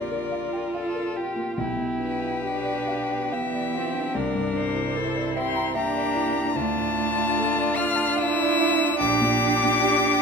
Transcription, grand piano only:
Already playing: A#1 F2 A#3 F4 G4
0.11 A#4
0.32 F5
0.53 G5
0.74 F5
0.95 A#4
1.15 F4
1.36 A#3
1.57 B1
1.77 B2
1.99 D4
2.20 F4
2.42 G4
2.63 D5
2.88 F5
3.11 G5
3.32 F5
3.54 D5
3.74 F4
3.94 D4
4.15 C2
4.35 G2
4.53 D4
4.75 E4
4.95 A#4
5.16 D5
5.36 E5
5.56 A#5
5.74 E5
5.95 D5
6.14 E4
6.36 D4
6.56 D2
6.76 A2
6.97 D4
7.17 F4
7.37 A4
7.57 D5
7.76 F5
7.96 A5
8.17 F5
8.36 D5
8.59 F4
8.79 D4
9.00 A#1
9.21 A#2
9.41 D4
9.63 A#2
9.83 G4
10.03 D5

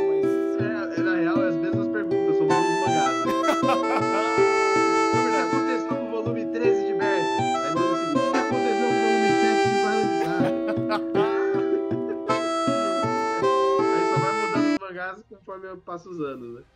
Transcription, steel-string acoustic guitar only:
Already playing: A2 C#4 E4 G4
0.23 E4
0.59 A2
0.97 E4
1.35 C#4
1.73 A2
2.11 G4
2.49 E4
2.86 A2
3.25 E4
3.62 C#4
3.99 A2
4.38 G4
4.76 E4
5.13 A2
5.53 E4
5.90 C#4
6.26 A2
6.64 G4
7.01 E4
7.38 A2
7.77 E4
8.15 C#4
8.51 A2
8.90 E4
9.29 E4
9.65 A2
10.03 E4
10.40 C#4
10.76 A2
11.15 G4
11.54 E4
11.91 A2
12.29 E4
12.67 C#4
13.03 A2
13.42 G4
13.79 E4
14.16 D3
14.55 D4

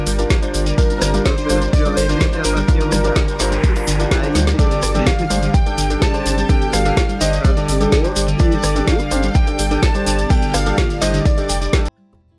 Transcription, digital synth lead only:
0.78 A#4
1.26 C5
1.73 D5
1.97 C5
2.45 A#4
4.59 D5
5.07 F5
5.54 G5
6.02 A5
6.49 G5
6.73 F5
7.21 D#5
7.45 D5
8.40 D5
8.87 F5
9.35 G5
9.82 A5
10.30 G5
10.54 F5
11.01 D#5
11.25 D5

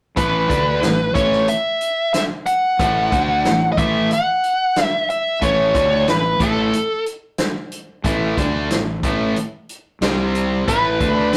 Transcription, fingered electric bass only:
0.17 A1
0.50 D2
0.84 A1
1.15 A1
2.79 A1
3.12 D2
3.45 A1
3.78 A1
5.41 A1
5.74 D2
6.08 A1
6.40 A1
8.04 A1
8.37 D2
8.71 A1
9.03 A1
10.01 C2
10.68 A1
11.00 D2

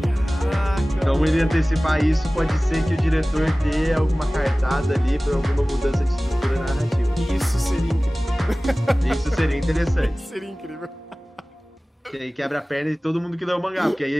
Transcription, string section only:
Already playing: F3 C#4
0.03 A#3
2.00 F#3 A#3
5.94 A#4
9.87 F3 G#3 C4

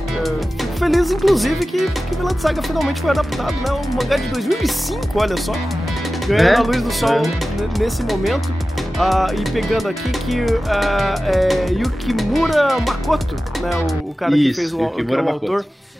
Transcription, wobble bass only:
0.08 E1
0.59 F1
1.28 E1
3.32 E1
4.00 E1
6.73 E1
8.78 E1
9.46 E1
10.99 E1
11.50 F1
12.19 E1

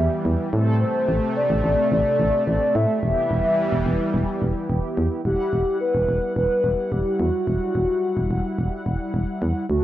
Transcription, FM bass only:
0.25 E2
0.53 A2
1.09 A1
1.50 A1
1.64 A1
1.92 A1
2.20 A1
2.47 A1
2.75 A2
3.03 E1
3.31 E1
3.72 E1
3.86 E1
4.14 E1
4.42 E1
4.70 E1
4.97 E2
5.25 E1
5.53 E1
5.95 E1
6.09 E1
6.36 E1
6.64 E1
6.92 E1
7.20 E2
7.47 E1
7.75 E1
8.17 E1
8.31 E1
8.58 E1
8.86 E1
9.14 E1
9.42 E2
9.70 D2

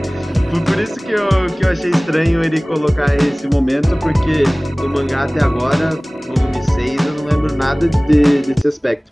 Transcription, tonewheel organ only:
Already playing: F#3 C#4 D#4 E4 B4
0.34 F#3 C#4 D#4 E4 B4
0.98 F#3 C#4 D#4 E4 B4
1.29 A3 C#4 F#4
1.61 A3 C#4 F#4
2.27 A3 C#4 F#4
2.88 A3 C#4 F#4
3.82 F#3 C#4 D#4 E4 B4
4.13 F#3 C#4 D#4 E4 B4
4.77 F#3 C#4 D#4 E4 B4
5.39 F#3 C#4 D#4 E4 B4
6.04 F#3 C#4 D#4 E4 B4
6.34 A3 C#4 F#4
6.67 A3 C#4 F#4
7.32 A3 C#4 F#4
7.94 A3 C#4 F#4

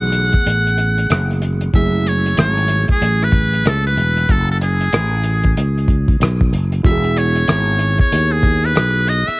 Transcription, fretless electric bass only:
Already playing: B1
0.34 muted fretless electric bass stroke
0.46 A1
1.10 F#1
1.74 F#1
2.38 G#1
3.02 A1
3.66 C#2
3.97 E1
4.29 F#1
4.93 A1
5.57 C#2
6.20 B1
6.53 F#1
6.85 E1
7.48 G#1
8.00 muted fretless electric bass stroke
8.13 D#2
8.76 B1
9.28 muted fretless electric bass stroke

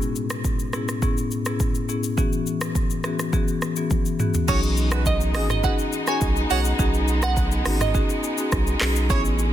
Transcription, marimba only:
Already playing: A2 B3 C#4 E4 G#4
0.73 A2 B3 C#4 E4 G#4
1.02 A2 B3 C#4 E4 G#4
1.46 A2 B3 C#4 E4 G#4
1.89 A2 B3 C#4 E4 G#4
2.17 E3 B3 C#4 F#4 G#4
3.04 E3 B3 C#4 F#4 G#4
3.33 E3 B3 C#4 F#4 G#4
3.77 E3 B3 C#4 F#4 G#4
4.19 E3 B3 C#4 F#4 G#4
4.48 C#4 D#4 F#4 G#4
5.35 C#4 D#4 F#4 G#4
5.64 C#4 D#4 F#4 G#4
6.08 C#4 D#4 F#4 G#4
6.50 C#4 D#4 F#4 G#4
6.79 C#4 D#4 F#4 G#4
7.66 C#4 D#4 F#4 G#4
7.94 C#4 D#4 F#4 G#4
8.38 C#4 D#4 F#4 G#4
8.81 C#4 D#4 F#4 G#4
9.10 B3 C#4 E4 G#4

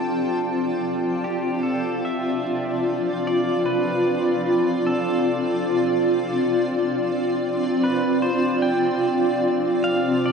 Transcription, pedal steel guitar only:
Already playing: A4
1.24 G4
1.63 A4
2.05 E5
3.27 D5
3.66 B4
4.87 A4
7.84 B4
8.22 C5
8.62 G5
9.84 F5
10.26 D5

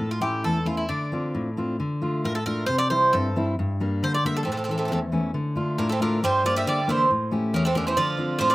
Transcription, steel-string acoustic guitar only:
0.00 A2
0.20 A3 C#4 E4
0.44 E2
0.65 A3 C#4 E4
0.89 D3
1.12 C4 D4 F4
1.35 A2
1.57 C4 D4 F4
1.80 D3
2.02 A3 D4 F4
2.24 A2
2.46 A3 D4 F4
2.69 C3
2.91 G3 C4 E4
3.14 G2
3.36 G3 C4 E4
3.59 G2
3.80 G3 A#3 D4
4.03 D3
4.25 G3 A#3 D4
4.47 A2
4.68 E3 A3 C#4
4.91 E2
5.12 E3 A3 C#4
5.34 D3
5.56 A3 D4 F4
5.78 A2
6.00 A3 D4 F4
6.23 G2
6.44 A#3 D4 G4
6.67 D3
6.88 A#3 D4 G4
7.11 A2
7.31 A3 C#4 G4
7.53 E2
7.75 A3 C#4 G4
7.97 D3
8.17 C4 D4 F4
8.40 A2

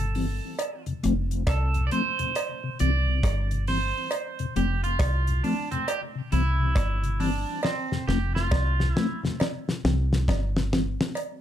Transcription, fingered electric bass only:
Already playing: G1
1.05 F1
1.48 C2
2.81 C2
3.24 G1
4.57 F1
5.00 C2
6.33 C2
6.76 G1
8.08 F1
8.52 C2
9.85 C2
10.29 G1

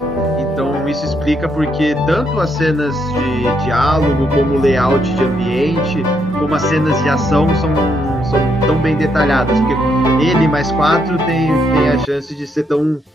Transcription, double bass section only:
0.16 D#2
1.06 D2
1.97 D2
2.87 G1
3.75 D2
4.61 A1
5.47 A1
6.33 G1
7.19 D2
8.05 B1
8.91 B1
9.76 C2
10.62 C2
11.48 C2

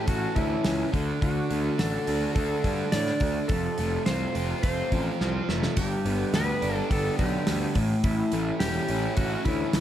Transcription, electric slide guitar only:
0.09 F#4
0.36 E4
1.22 F#4
1.80 A4
2.35 A4
2.92 D5
3.48 A4
4.06 C5
4.63 C5
5.78 G4
6.35 B4
6.76 A4
6.92 A4
7.19 G4
8.04 E4
8.59 G4
9.17 F#4
9.45 E4

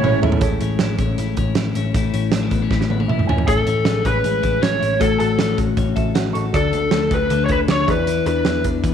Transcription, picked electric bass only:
0.03 A1
0.22 A1
0.42 A1
0.61 A1
0.80 A1
0.99 A1
1.18 A1
1.37 A1
1.56 A1
1.75 A1
1.94 A1
2.14 A1
2.32 A1
2.52 A1
2.71 A1
2.91 A1
3.09 A1
3.28 A1
3.48 A1
3.67 A1
3.86 A1
4.05 A1
4.25 A1
4.43 A1
4.63 A1
4.82 A1
5.01 A1
5.21 A1
5.40 A1
5.58 A1
5.77 A1
5.97 A1
6.16 A1
6.35 A1
6.54 D2
6.74 D2
6.93 D2
7.11 D2
7.31 D2
7.50 D2
7.68 D2
7.88 E2
8.26 E2
8.46 E2
8.65 E2
8.84 E2

